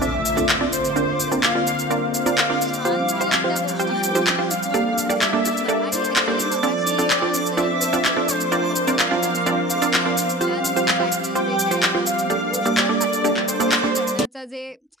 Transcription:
Already playing: analog synth pad D3 A3 C4 F4 C5, synth texture D6, impact
0.01 synth pluck C4 D4 F4 A4 D5, analog synth lead E5, shaker
0.25 shaker
0.37 synth pluck C4 D4 F4 A4 D5, shaker
0.49 clap, shaker
0.61 synth pluck C4 D4 F4 A4 D5
0.73 analog synth lead C5, shaker
0.85 shaker
0.96 analog synth pad A#3, synth pluck C4 D4 F4 A#4 D5, shaker
1.20 shaker
1.32 synth pluck C4 D4 F4 A#4 D5, shaker
1.43 analog synth lead F5, clap, shaker
1.55 synth pluck C4 D4 F4 A#4 D5
1.67 shaker
1.79 shaker
1.91 synth pluck C4 D4 F4 A#4 D5, shaker
2.14 analog synth lead F5, shaker
2.26 synth pluck C4 D4 F4 A#4 D5, shaker
2.38 clap, shaker
2.50 synth pluck C4 D4 F4 A#4 D5
2.61 shaker
2.74 shaker
2.85 analog synth pad F3 G3 G4, synth pluck F4 G4 C5, analog synth lead F5, shaker
3.09 shaker
3.21 synth pluck F4 G4 C5, shaker
3.32 clap, shaker
3.44 synth pluck F4 G4 C5
3.56 shaker
3.68 shaker
3.79 synth pluck F4 G4 C5, analog synth lead G5, shaker
4.03 shaker
4.15 synth pluck F4 G4 C5, shaker
4.27 clap, shaker
4.39 synth pluck F4 G4 C5
4.50 analog synth lead F5, shaker
4.63 shaker
4.74 analog synth pad A#3 D4 A4 D5, synth pluck A#3 D4 G4 A4 D5, shaker
4.98 shaker
5.09 synth pluck A#3 D4 G4 A4 D5, shaker
5.21 analog synth lead E5, clap, shaker
5.33 synth pluck A#3 D4 G4 A4 D5
5.45 shaker
5.57 shaker
5.68 synth pluck A#3 D4 G4 A4 D5, shaker
5.92 analog synth lead C5, shaker
6.04 shaker
6.16 clap, shaker
6.28 synth pluck A#3 D4 G4 A4 D5
6.40 shaker
6.52 shaker
6.63 analog synth pad F3 C4 C5, synth pluck C4 D4 F4 A4 D5, analog synth lead D5, shaker
6.87 shaker
6.99 synth pluck C4 D4 F4 A4 D5, shaker
7.10 clap, shaker
7.22 synth pluck C4 D4 F4 A4 D5
7.34 shaker
7.46 shaker
7.57 synth pluck C4 D4 F4 A4 D5, analog synth lead E5, shaker
7.81 shaker
7.93 synth pluck C4 D4 F4 A4 D5, shaker
8.05 clap, shaker
8.17 synth pluck C4 D4 F4 A4 D5
8.28 analog synth lead C5, shaker
8.40 shaker
8.52 synth pluck C4 D4 F4 A#4 D5, analog synth pad C4 A#4, shaker
8.76 shaker
8.87 synth pluck C4 D4 F4 A#4 D5, shaker
8.99 analog synth lead F5, clap, shaker
9.11 synth pluck C4 D4 F4 A#4 D5
9.23 shaker
9.35 shaker
9.46 synth pluck C4 D4 F4 A#4 D5, shaker
9.70 analog synth lead F5, shaker
9.82 synth pluck C4 D4 F4 A#4 D5, shaker
9.94 clap, shaker
10.06 synth pluck C4 D4 F4 A#4 D5
10.17 shaker
10.29 shaker
10.41 analog synth pad G3 G4, synth pluck F4 G4 C5, analog synth lead F5, shaker
10.65 shaker
10.76 synth pluck F4 G4 C5, shaker
10.88 clap, shaker
11.00 synth pluck F4 G4 C5
11.12 shaker
11.24 shaker
11.35 synth pluck F4 G4 C5, analog synth lead G5, shaker
11.59 shaker
11.71 synth pluck F4 G4 C5, shaker
11.83 clap, shaker
11.95 synth pluck F4 G4 C5
12.06 analog synth lead F5, shaker
12.19 shaker
12.30 synth pluck A#3 D4 G4 A4 D5, analog synth pad A#3 D4 A4 D5, shaker
12.54 shaker
12.66 synth pluck A#3 D4 G4 A4 D5, shaker
12.77 analog synth lead D5, clap, shaker
12.89 synth pluck A#3 D4 G4 A4 D5
13.01 shaker
13.13 shaker
13.24 synth pluck A#3 D4 G4 A4 D5, shaker
13.37 clap
13.48 analog synth lead C5, shaker
13.60 synth pluck A#3 D4 G4 A4 D5, shaker
13.72 clap, shaker
13.84 synth pluck A#3 D4 G4 A4 D5
13.95 shaker
14.07 shaker
14.19 detuned saw bass D2, analog synth pad C3 F3 A3 D4 F4, synth pluck C4 D4 F4 A4 D5, analog synth lead D5, snare, closed hi-hat, shaker

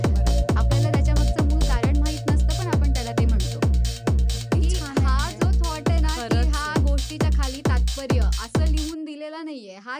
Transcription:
Already playing: synth drone A#2
0.04 kick, closed hi-hat
0.16 closed hi-hat
0.26 analog synth bass A#1, open hi-hat
0.38 closed hi-hat
0.49 kick, closed hi-hat
0.60 closed hi-hat
0.71 analog synth bass A#2, open hi-hat
0.83 closed hi-hat
0.94 kick, closed hi-hat
1.05 closed hi-hat
1.16 analog synth bass A#1, open hi-hat
1.28 closed hi-hat
1.39 kick, closed hi-hat
1.50 closed hi-hat
1.61 analog synth bass G#1, open hi-hat
1.73 closed hi-hat
1.83 kick, closed hi-hat
1.95 closed hi-hat
2.06 open hi-hat
2.17 closed hi-hat
2.28 kick, closed hi-hat
2.40 closed hi-hat
2.50 open hi-hat
2.62 closed hi-hat
2.73 kick, closed hi-hat
2.84 closed hi-hat
2.95 open hi-hat
3.07 closed hi-hat
3.18 kick, closed hi-hat
3.29 closed hi-hat
3.40 open hi-hat
3.52 closed hi-hat
3.62 kick, closed hi-hat
3.74 closed hi-hat
3.85 open hi-hat
3.96 closed hi-hat
4.07 kick, closed hi-hat
4.19 closed hi-hat
4.30 open hi-hat
4.41 closed hi-hat
4.52 kick, closed hi-hat
4.63 closed hi-hat
4.74 open hi-hat
4.86 closed hi-hat
4.97 kick, closed hi-hat
5.08 closed hi-hat
5.19 open hi-hat
5.31 closed hi-hat
5.41 kick, closed hi-hat
5.53 closed hi-hat
5.64 open hi-hat
5.75 closed hi-hat
5.86 kick, closed hi-hat
5.98 closed hi-hat
6.09 open hi-hat
6.20 closed hi-hat
6.31 kick, closed hi-hat
6.43 closed hi-hat
6.53 open hi-hat
6.65 closed hi-hat
6.76 kick, closed hi-hat
6.87 closed hi-hat
6.98 open hi-hat
7.10 closed hi-hat
7.21 kick, closed hi-hat
7.32 closed hi-hat
7.43 open hi-hat
7.55 closed hi-hat
7.65 kick, closed hi-hat
7.77 closed hi-hat
7.88 open hi-hat
7.99 closed hi-hat
8.10 kick, closed hi-hat
8.22 closed hi-hat
8.32 open hi-hat
8.44 closed hi-hat
8.55 kick, closed hi-hat
8.66 closed hi-hat
8.77 open hi-hat
8.89 closed hi-hat

